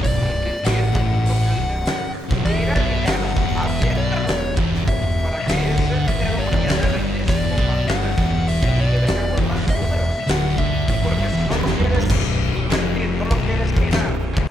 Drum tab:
CC |----------------|----------------|----------------|----------------|
HH |o---o---o---o---|o---o---o---o---|o---o---o---o---|o---o---o---o---|
SD |----o-------o--o|----o-------o--o|----o-------o---|----o-o-----o--o|
T2 |----------------|----------------|----------------|----------------|
FT |----------------|----------------|----------------|----------------|
BD |o-----o--------o|o-o---o--o----o-|o-----o-o--o-o--|o-o---o--o----o-|

CC |----------------|x---x---x---x---|
HH |o---o---o-------|----------------|
SD |----o-------oo--|----o-------o---|
T2 |--------------o-|----------------|
FT |---------------o|----------------|
BD |o-----o-o-------|o-------o--o---o|